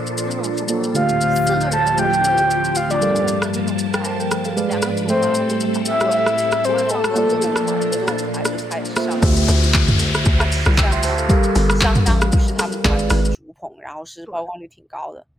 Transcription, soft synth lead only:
0.95 F5
1.73 A5
1.99 G5
2.76 F5
2.91 D5
5.09 C5
5.87 E5
6.65 C5
6.90 A4

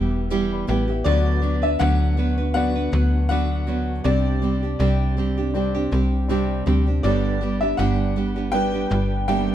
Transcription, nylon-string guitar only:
Already playing: G3 B3 E4 G4
0.30 E3 G3 B3 E4 G4
0.67 G3 B3 E4 G4
0.88 B3 E4 G4
1.05 D3 F#3 B3 D4 B4
1.42 F#3 B3 D4 B4
1.62 B3 D4 B4
1.79 D3 F#3 B3 D4 B4
2.17 F#3 B3 D4 B4
2.38 B3 D4 B4
2.55 F#3 B3 D4 B4
2.75 B3 D4 B4
2.92 F#3 B3 D4 B4
3.30 D3 F#3 B3 D4 B4
3.67 F#3 B3 D4 B4
4.04 C3 G3 C4 D4 G4
4.42 G3 C4 D4 G4
4.63 C4 D4 G4
4.80 C3 G3 C4 D4 G4
5.17 G3 C4 D4 G4
5.38 C4 D4 G4
5.54 G3 C4 D4 G4
5.75 C4 D4 G4
5.91 G3 C4 D4 G4
6.29 C3 G3 C4 D4 G4
6.66 G3 C4 D4 G4
6.87 C4 D4 G4
7.04 G2 D3 G3 B3 D4 G4
7.41 G3 B3 D4 G4
7.62 G3 B3 D4 G4
7.78 G2 D3 G3 B3 D4 G4
8.16 G3 B3 D4 G4
8.36 G3 B3 D4 G4
8.52 G3 B3 D4 G4
8.74 G3 B3 D4 G4
8.90 G3 B3 D4 G4
9.28 G2 D3 G3 B3 D4 G4

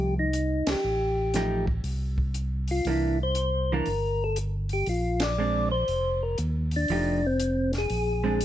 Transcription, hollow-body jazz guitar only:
Already playing: F3 A3 D#4 G4
1.36 F3 A3 D#4 G4
2.87 E3 A#3 D4
3.72 E3 A#3 D4
5.38 G#3 C4 D4
6.90 F3 A3 D#4 G4
8.24 G#3 C4 D4

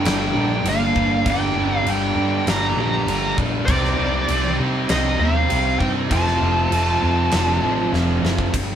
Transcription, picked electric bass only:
0.05 G1
0.35 A#1
0.65 G1
0.95 G1
1.26 G1
1.56 G1
1.85 G1
2.16 G2
2.47 G1
2.77 A#1
3.07 G1
3.38 A#1
3.68 C2
3.98 C2
4.29 C2
4.60 C3
4.90 C2
5.19 D#2
5.51 C2
5.81 G2
6.11 F1
6.41 F1
6.71 F1
7.03 F2
7.33 F1
7.63 A1
7.93 F1
8.23 F#1
8.54 G1

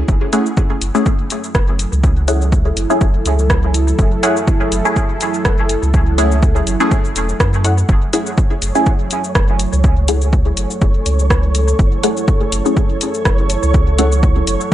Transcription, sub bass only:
0.08 F#1
0.82 F#1
1.55 F#1
1.92 C#2
2.77 F#1
3.01 F#1
3.26 C#2
3.99 F#1
4.72 F#1
5.45 F#1
5.83 C#2
6.67 F#1
7.16 E1
7.40 F#2
7.89 F#1
8.62 F#1
9.35 F#1
9.73 C#2
10.57 F#1
10.82 F#1
11.06 C#2
11.79 F#1
12.52 F#1
13.25 F#1
13.63 C#2
14.47 F#1

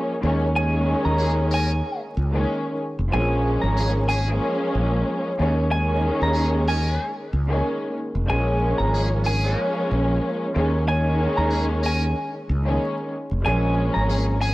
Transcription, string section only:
Already playing: F3 G#3 A#3 C#4
0.21 D#3 G#3 A#3 C#4
0.53 D#3 G#3 A#3 C#4
2.31 D#3 G#3 A#3 C#4
3.09 F3 G#3 A#3 C#4
4.26 F3 G#3 A#3 C#4
5.37 D#3 G#3 A#3 C#4
5.70 D#3 G#3 A#3 C#4
7.47 D#3 G#3 A#3 C#4
8.26 F3 G#3 A#3 C#4
9.42 F3 G#3 A#3 C#4
10.53 D#3 G#3 A#3 C#4
10.86 D#3 G#3 A#3 C#4
12.64 D#3 G#3 A#3 C#4
13.42 F3 G#3 A#3 C#4

